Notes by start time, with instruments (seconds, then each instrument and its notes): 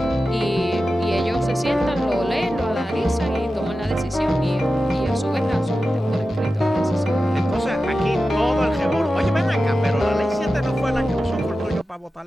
Already playing: trombone C4, tenor saxophone E4
0.02 grand piano E3 G3 A3 C4
0.10 upright bass C2, high conga, short guiro
0.26 trombone F4, tenor saxophone A4, high conga, high timbale, long guiro
0.41 grand piano E3 G3 A3 C4, high conga, high timbale, claves
0.56 upright bass F2, high conga, low timbale, short guiro
0.72 grand piano E3 G3 A3 C4, high conga, short guiro
0.87 high conga, high timbale, long guiro, claves
1.02 high conga, high timbale
1.11 grand piano E3 G3 A3 C4
1.18 high conga, high timbale, short guiro
1.34 upright bass C2, high conga, high timbale, short guiro
1.42 grand piano E3 G3 A3 D4
1.49 high conga, low timbale, long guiro, claves
1.65 upright bass C2, tenor saxophone F3, trombone D4, high conga, low timbale
1.80 upright bass A#1, grand piano E3 G3 A3 C4, high conga, low timbale, short guiro
1.95 tenor saxophone E3, trombone C4, high conga, low timbale, short guiro
2.12 grand piano D3 F3 A3 C4, tenor saxophone D3, trombone A#3, high conga, high timbale, long guiro, claves
2.27 high conga
2.42 high conga, high timbale, low timbale, short guiro, claves
2.51 grand piano D3 F3 A3 C4
2.58 upright bass F2, tenor saxophone C3, trombone A3, high timbale, short guiro
2.74 tenor saxophone F3, trombone C4, high conga, long guiro
2.89 grand piano D3 F3 A3 C4, tenor saxophone D3, trombone A#3, high conga, high timbale, claves
3.04 upright bass D2, high conga, high timbale, low timbale, short guiro
3.20 tenor saxophone C3, grand piano D3 F3 A3 C4, trombone A3, high conga, short guiro
3.35 tenor saxophone D3, trombone A#3, high conga, high timbale, long guiro, claves
3.51 tenor saxophone C3, trombone G#3, high conga
3.60 grand piano D3 F3 G#3 C4
3.66 high conga, high timbale, low timbale, short guiro
3.82 upright bass G1, high conga, short guiro
3.90 grand piano D3 F3 G#3 C4
3.97 high conga, low conga, high timbale, long guiro, claves
4.13 tenor saxophone G3, trombone D#4, high conga
4.28 upright bass C2, grand piano D#3 F3 B3 D4, high conga, high timbale, low timbale, short guiro
4.43 tenor saxophone F3, trombone D4, high conga, short guiro
4.59 grand piano D#3 G3 A#3 D4, tenor saxophone D#3, trombone C4, high timbale, long guiro, claves
4.75 high conga
4.90 high conga, high timbale, low timbale, short guiro, claves
4.99 grand piano D#3 G3 A#3 C4
5.05 upright bass G2, tenor saxophone D3, trombone A#3, high timbale, short guiro
5.21 tenor saxophone G3, trombone D4, high conga, long guiro
5.37 tenor saxophone D#3, grand piano D#3 G3 A#3 D4, trombone C4, high conga, high timbale, claves
5.52 upright bass A2, high conga, high timbale, low timbale, short guiro
5.67 tenor saxophone D3, grand piano D#3 G3 A#3 D4, trombone A#3, high conga, short guiro
5.83 tenor saxophone D#3, trombone C4, high timbale, long guiro, claves
5.99 tenor saxophone C3, trombone A3, high conga
6.07 grand piano D#3 G3 A3 C4
6.13 high conga, high timbale, low timbale, short guiro
6.29 upright bass G#2, high conga, short guiro
6.37 grand piano D#3 G3 A3 C4
6.44 high conga, low conga, high timbale, long guiro, claves
6.60 tenor saxophone F#3, trombone D#4, high conga, low conga
6.75 upright bass G2, grand piano D#3 F#3 A#3 C4, high conga, high timbale, low timbale, short guiro
6.90 tenor saxophone F3, trombone D4, high conga, short guiro
7.06 grand piano F3 A3 A#3 D4, tenor saxophone F3, trombone C4, high conga, high timbale, long guiro, claves
7.23 high conga
7.37 high conga, high timbale, low timbale, short guiro, claves
7.46 grand piano F3 A3 A#3 D4
7.52 upright bass D2, tenor saxophone D3, trombone A#3, high timbale, short guiro
7.68 tenor saxophone F3, trombone D4, high conga, long guiro
7.84 grand piano F3 A3 A#3 D4, tenor saxophone A#3, trombone G4, high conga, high timbale, claves
7.99 upright bass C#2, high conga, high timbale, low timbale, short guiro
8.14 grand piano F3 A3 A#3 D4, tenor saxophone A3, trombone F4, high conga, short guiro
8.30 tenor saxophone G#3, trombone D#4, high conga, high timbale, long guiro, claves
8.46 high conga
8.54 grand piano E3 G#3 B3 D#4
8.61 high conga, high timbale, low timbale, short guiro
8.76 upright bass F#2, tenor saxophone E3, trombone C#4, high conga, short guiro
8.84 grand piano E3 G#3 B3 D#4
8.92 tenor saxophone G#3, trombone E4, high conga, low conga, high timbale, long guiro, claves
9.07 tenor saxophone E3, trombone C#4, high conga
9.22 upright bass G#2, grand piano E3 G#3 A#3 C#4, high conga, high timbale, low timbale, short guiro
9.38 tenor saxophone D#3, trombone C4, high conga, short guiro
9.53 tenor saxophone D3, grand piano D3 G3 A#3 C4, trombone A#3, high timbale, long guiro, claves
9.70 high conga
9.84 high conga, high timbale, low timbale, short guiro, claves
9.93 grand piano D3 G3 A#3 C4
10.00 upright bass D#2, tenor saxophone C3, trombone G#3, high timbale, short guiro
10.15 high conga, long guiro
10.30 grand piano D3 G3 A#3 D#4, high conga, high timbale, claves
10.46 upright bass C2, high conga, high timbale, low timbale, short guiro
10.55 tenor saxophone D3, trombone B3
10.62 grand piano D3 G3 A#3 D4, tenor saxophone D#3, trombone C4, short guiro
10.77 high conga, high timbale, long guiro, claves
10.88 high timbale
10.93 high conga
10.98 grand piano D#3 G3 A#3 D4, high timbale
11.08 tenor saxophone D#3, trombone A#3, high conga, short guiro
11.18 high timbale
11.24 upright bass F2, high conga, short guiro
11.29 grand piano D#3 G3 A#3 D4, low timbale
11.39 tenor saxophone C3, trombone A3, high conga, low conga, low timbale, long guiro, claves
11.50 low timbale
11.55 high conga
11.60 low timbale
11.70 upright bass F2, grand piano D#3 G3 A3 C4, high conga, short guiro